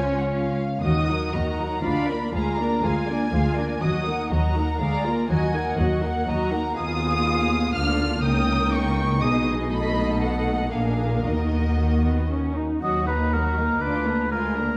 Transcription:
Already playing: double bass section C#2, cello section C#4, viola section F4, violin section C#5 G#5
0.18 violin section F#5
0.33 violin section F5
0.83 double bass section D#2, cello section D#2, viola section D#3 F#4, violin section F#4 D#5 D#6
1.08 viola section F#3 D#4, violin section A#4 F#5
1.33 double bass section D#2, cello section D#2, viola section D#3 F#4, violin section F#4 D#5 A#5
1.59 viola section F#3 D#4, violin section A#4 F#5
1.84 double bass section D2, cello section D2, viola section D4 F4, violin section D5 F5 B5
2.08 viola section A#3 D4, violin section A#4 D5
2.33 cello section D2, double bass section D2, viola section G#3 F4, violin section G#4 F5 A#5
2.58 viola section A#3 D4, violin section A#4 D5
2.83 double bass section D2, cello section D2, viola section G#3 F4, violin section G#4 F5 G#5
3.08 viola section A#3 D4, violin section A#4 D5
3.33 double bass section D2, cello section D2, viola section G#3 F4, violin section G#4 F5
3.56 viola section A#3 D4, violin section A#4 D5
3.82 cello section D#2, double bass section D#2, viola section F#3 F#4, violin section F#4 D#5 D#6
4.06 viola section A#3 D#4, violin section A#4 F#5
4.30 cello section D#2, double bass section D#2, viola section F#3 F#4, violin section F#4 D#5 A#5
4.57 viola section A#3 D#4, violin section A#4 F#5
4.79 double bass section D2, cello section D2, viola section G#3 G#4, violin section D5 F5 A#5
5.05 viola section A#3 F4, violin section A#4 D5
5.29 cello section D#2, double bass section D#2, viola section F#3 F#4, violin section F#4 D#5 G#5
5.54 viola section A#3 D#4, violin section A#4 F#5
5.78 cello section D#2, double bass section D#2, viola section F#3 F#4, violin section F#4 D#5 F#5
6.02 viola section A#3 D#4, violin section A#4 F#5
6.26 double bass section D#2, cello section D#2, viola section F#3 F#4, violin section F#4 D#5 A#5
6.51 viola section A#3 D#4, violin section A#4 F#5
6.77 double bass section D#2, cello section D#2, viola section B3 F4, violin section G#4 F5 D#6
7.75 double bass section D2, cello section D3, viola section A#3 D4, violin section F4 F6
8.24 double bass section C#2, cello section C#3, viola section D#4, violin section A#4 G5 D#6
8.74 violin section C#6
9.21 double bass section B1, cello section B2, viola section B3, violin section G#4 D#5 D#6
9.70 viola section A3, violin section A4 B5
10.23 violin section F#5
10.71 double bass section A#1, cello section A#2, viola section A#3 D4, violin section G#4 A#4 F5
11.25 double bass section D#2, cello section D#3, viola section D#4, violin section F#4 D#5
11.80 viola section A#3
12.06 viola section B3
12.31 viola section C#4
12.57 viola section D#4
12.81 cello section D#2, double bass section D#2, viola section F#3, violin section F#4 F#5, oboe D#5
13.06 viola section A#3, violin section D#4 A#5, oboe B4
13.32 viola section F#3, violin section F#4 F#5, oboe A#4
13.56 viola section A#3, violin section D#4 A#5
13.81 double bass section D2, cello section D2, viola section D4, violin section F4 D6, oboe B4
14.06 viola section A#3, violin section D4 A#5
14.31 viola section G#3, violin section F4 G#5, oboe A#4
14.56 viola section A#3, violin section D4 A#5

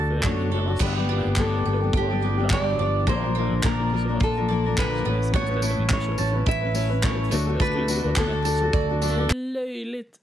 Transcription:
Already playing: fingered electric bass D2, mandolin A3 F#4 A4 A5, steel-string acoustic guitar D4 F#4 A4, nylon-string guitar F#4
0.23 fingered electric bass F#2, steel-string acoustic guitar D3 A3 D4 F#4 A4, mandolin F#4, nylon-string guitar C#5, kick, clap
0.51 fingered electric bass F#1, steel-string acoustic guitar A3 D4 F#4 A4, mandolin A4
0.68 steel-string acoustic guitar D4 F#4 A4
0.79 fingered electric bass G1, steel-string acoustic guitar G2 D3 G3 B3 D4 G4, mandolin B3 G5, nylon-string guitar B4, kick, crash
0.96 steel-string acoustic guitar G3 B3 D4 G4
1.09 steel-string acoustic guitar G3 B3 D4 G4, mandolin D4
1.25 fingered electric bass G1
1.36 steel-string acoustic guitar G2 D3 G3 B3 D4 G4, nylon-string guitar A4, mandolin D5, kick, clap
1.65 fingered electric bass G1, steel-string acoustic guitar G3 B3 D4 G4, mandolin G5
1.81 steel-string acoustic guitar G3 B3 D4 G4
1.93 fingered electric bass G1, mandolin D4, nylon-string guitar G4, kick
2.10 steel-string acoustic guitar G3 B3 D4 G4
2.21 steel-string acoustic guitar G3 B3 D4 G4, mandolin D5
2.38 steel-string acoustic guitar G3 B3 D4 G4
2.50 steel-string acoustic guitar G2 D3 G3 B3 D4 G4, mandolin D4, nylon-string guitar D5, kick, clap
2.78 fingered electric bass G1, steel-string acoustic guitar G3 B3 D4 G4, mandolin D5
3.07 fingered electric bass A#1, steel-string acoustic guitar A#2 D3 F3 A#3 D4 A#4, mandolin A#3 A#5, nylon-string guitar C5, kick
3.23 steel-string acoustic guitar F3 A#3 D4 A#4
3.35 steel-string acoustic guitar F3 A#3 D4 A#4, mandolin F4
3.51 fingered electric bass A#1
3.63 fingered electric bass A#1, steel-string acoustic guitar A#2 D3 F3 A#3 D4 A#4, nylon-string guitar A#4, mandolin D5, kick, clap
3.92 steel-string acoustic guitar F3 A#3 D4 A#4
4.07 steel-string acoustic guitar F3 A#3 D4 A#4
4.20 fingered electric bass A#1, mandolin F4, nylon-string guitar A4, kick
4.37 steel-string acoustic guitar F3 A#3 D4 A#4
4.49 steel-string acoustic guitar F3 A#3 D4 A#4, mandolin D5
4.66 steel-string acoustic guitar F3 A#3 D4 A#4
4.77 fingered electric bass A#1, steel-string acoustic guitar A#2 D3 F3 A#3 D4 A#4, mandolin F4, nylon-string guitar B4, kick, clap
5.05 fingered electric bass A1, steel-string acoustic guitar A3 C#4 E4 B4, mandolin B3
5.34 steel-string acoustic guitar A3 C#4 E4 B4, mandolin B3 A5, nylon-string guitar C#5, kick
5.49 steel-string acoustic guitar C#4 E4 B4
5.61 steel-string acoustic guitar A3 C#4 E4 B4, mandolin E4, tambourine
5.78 fingered electric bass A1
5.89 steel-string acoustic guitar A3 C#4 E4 B4, mandolin C#5, nylon-string guitar C#5, kick, clap
6.18 fingered electric bass A1, steel-string acoustic guitar A3 C#4 E4 B4, mandolin A5, tambourine
6.33 steel-string acoustic guitar C#4 E4 B4
6.46 fingered electric bass A1, mandolin E4, nylon-string guitar E5, kick
6.61 steel-string acoustic guitar C#4 E4 B4
6.74 steel-string acoustic guitar A3 C#4 E4 B4, mandolin C#5, tambourine
6.90 steel-string acoustic guitar C#4 E4 B4
7.03 steel-string acoustic guitar A3 C#4 E4 B4, mandolin E4, nylon-string guitar C#5, kick, clap
7.31 fingered electric bass D2, steel-string acoustic guitar A3 D4 F#4 A4, mandolin A3, tambourine
7.47 steel-string acoustic guitar D4 F#4 A4
7.60 fingered electric bass D2, steel-string acoustic guitar D3 A3 D4 F#4 A4, mandolin A3 A5, nylon-string guitar B4, kick
7.75 steel-string acoustic guitar D4 F#4 A4
7.87 steel-string acoustic guitar A3 D4 F#4 A4, mandolin F#4, tambourine
8.04 fingered electric bass D2
8.16 fingered electric bass D2, steel-string acoustic guitar D3 A3 D4 F#4 A4, mandolin A4, nylon-string guitar A4, kick, clap
8.43 steel-string acoustic guitar A3 D4 F#4 A4, mandolin A5, tambourine
8.61 steel-string acoustic guitar D4 F#4 A4
8.73 fingered electric bass D2, mandolin F#4, nylon-string guitar D5, kick
8.89 steel-string acoustic guitar D4 F#4 A4
9.01 steel-string acoustic guitar A3 D4 F#4 A4, mandolin A4, tambourine
9.17 steel-string acoustic guitar D4 F#4 A4

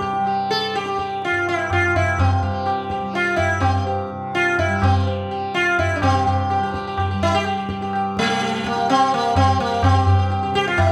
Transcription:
Already playing: tanpura G2 C3 G3
0.01 sitar G4, tabla ke
0.13 tabla te
0.18 tanpura G3
0.26 sitar G4, tabla na
0.50 sitar A4, tabla te
0.74 tanpura G3, sitar G4, tabla te
0.86 tabla te
0.98 sitar G4, tabla ke
1.10 tabla te
1.22 sitar F4, tabla te
1.31 tanpura G2
1.46 sitar E4, tabla te
1.70 sitar F4, tabla na, tabla ge
1.87 tanpura C3
1.94 sitar E4, tabla ge
2.19 sitar C4, tabla na, tabla ge
2.43 tanpura G3, sitar G4, tabla ge
2.66 sitar G4, tabla na
2.90 sitar G4, tabla ke
3.01 tanpura G3
3.14 sitar F4, tabla te
3.36 sitar E4, tabla tin, tabla ge
3.56 tanpura G2
3.60 sitar C4, tabla na, tabla ge
3.87 sitar G4
4.11 tanpura C3
4.34 sitar F4, tabla te
4.58 sitar E4, tabla tin, tabla ge
4.68 tanpura G3
4.82 sitar C4, tabla na, tabla ge
5.07 sitar G4
5.24 tanpura G3
5.31 sitar G4
5.54 sitar F4, tabla te
5.78 tanpura G2, sitar E4, tabla tin, tabla ge
5.96 sitar D4
6.02 tanpura C3, sitar C4 G4, tabla na, tabla ge
6.15 sitar G4
6.26 sitar G4, tabla ge
6.50 sitar G4, tabla na
6.58 tanpura G3
6.63 sitar G4
6.74 sitar G4, tabla ke
6.87 sitar G4
6.98 sitar G4, tabla na, tabla ge
7.11 tanpura G3, sitar G4
7.21 sitar E4, tabla ge
7.35 sitar G4
7.45 sitar G4, tabla na
7.57 sitar G4
7.69 tanpura G2, sitar G4, tabla ke
7.81 sitar G4, tabla te
7.93 sitar G4, tabla na
8.17 sitar A3, tabla ke
8.25 tanpura C3, tabla te
8.29 sitar G4
8.40 sitar G4, tabla te
8.52 sitar G4, tabla te
8.64 sitar A#3, tabla ke
8.76 tanpura G3, sitar G4, tabla te
8.88 sitar C4, tabla te
9.00 sitar G4
9.12 sitar A#3, tabla te
9.35 tanpura G3, sitar C4, tabla na, tabla ge
9.48 sitar G4
9.58 sitar A#3, tabla ge
9.70 sitar G4
9.83 sitar C4, tabla na, tabla ge
9.91 tanpura G2, sitar G4
10.06 sitar G4, tabla ge
10.19 sitar G4
10.30 sitar G4, tabla te
10.42 tanpura C3, sitar G4, tabla te
10.54 sitar G4, tabla ke
10.66 sitar F4, tabla te
10.78 sitar E4, tabla na, tabla ge

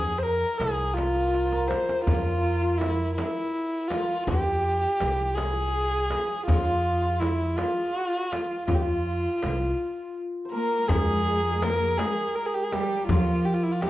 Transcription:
Already playing: upright bass F2, santur E4 G#4, kamancheh G#4
0.18 kamancheh C5
0.22 kamancheh A#4, santur A#4, tombak ka
0.43 tombak ka
0.58 upright bass C2, kamancheh G#4, tombak tek, frame drum
0.94 kamancheh F4, santur F4, frame drum
0.98 tombak tek
1.06 santur F4
1.15 santur F4
1.21 santur F4
1.27 santur F4
1.34 santur F4, tombak tek
1.44 santur C5
1.52 santur A#4, tombak ka
1.68 kamancheh C5, tombak tek, frame drum
1.89 tombak ka
2.04 upright bass F2, kamancheh F4, santur F4, tombak dum, frame drum
2.16 santur F4
2.22 santur F4
2.31 santur F4
2.38 santur F4
2.44 santur F4, tombak ka
2.62 santur F4, tombak ka
2.78 kamancheh E4, santur E4, tombak tek, frame drum
3.15 kamancheh E4, santur E4, tombak tek, frame drum
3.88 kamancheh F4, santur F4, tombak tek, frame drum
4.24 upright bass F2, kamancheh G4, santur G4, frame drum, tombak dum
4.41 santur G4
4.49 santur G4
4.59 santur G4
4.64 santur G4, tombak ka
4.74 santur G4
4.80 santur G4, tombak ka
4.88 santur G4
5.00 upright bass C2, santur G4, tombak tek, frame drum
5.35 kamancheh G#4, santur G#4, tombak tek, frame drum
5.45 santur G#4
5.53 santur G#4
5.60 santur G#4
5.68 santur G#4
5.76 santur G#4
5.82 santur G#4
5.90 santur G#4
5.98 santur G#4
6.05 santur G#4
6.11 santur G#4, tombak tek, frame drum
6.20 santur G#4
6.28 santur G#4
6.46 upright bass F2, kamancheh F4, santur F4, tombak dum, frame drum
6.85 tombak ka
7.02 santur F4, tombak ka
7.19 kamancheh E4, santur E4, tombak tek, frame drum
7.56 kamancheh F4, santur F4, tombak tek, frame drum
8.32 tombak tek, frame drum
8.67 upright bass F2, kamancheh F4, santur F4, frame drum, tombak dum
8.75 kamancheh G4
8.82 santur F4, kamancheh F4
9.07 tombak ka
9.26 tombak ka
9.43 upright bass C2, tombak tek, frame drum
10.45 santur C5
10.51 cello section A#3, kamancheh A#4, santur A#4
10.88 upright bass F2, cello section G#3, kamancheh G#4, santur G#4, frame drum, tombak dum
10.97 santur G#4
11.03 santur G#4
11.11 santur G#4
11.19 santur G#4
11.26 santur G#4
11.35 santur G#4
11.43 santur G#4
11.51 santur G#4
11.59 santur G#4, kamancheh A#4, tombak tek, frame drum
11.64 cello section A#3
11.68 santur G#4
11.74 santur G#4
11.82 santur G#4
11.94 kamancheh G#4, santur A#4
11.99 cello section G#3, santur G#4, tombak tek, frame drum
12.35 kamancheh A#4
12.46 kamancheh G#4
12.54 kamancheh G4
12.63 kamancheh G#4
12.72 cello section G3, kamancheh G4, santur G4, tombak tek, frame drum
13.08 upright bass F3, cello section F3, kamancheh F4, santur F4, frame drum, tombak dum
13.45 kamancheh G4
13.54 kamancheh F4
13.63 kamancheh E4
13.71 kamancheh F4
13.81 cello section G3, kamancheh G4, santur G4, tombak tek, frame drum

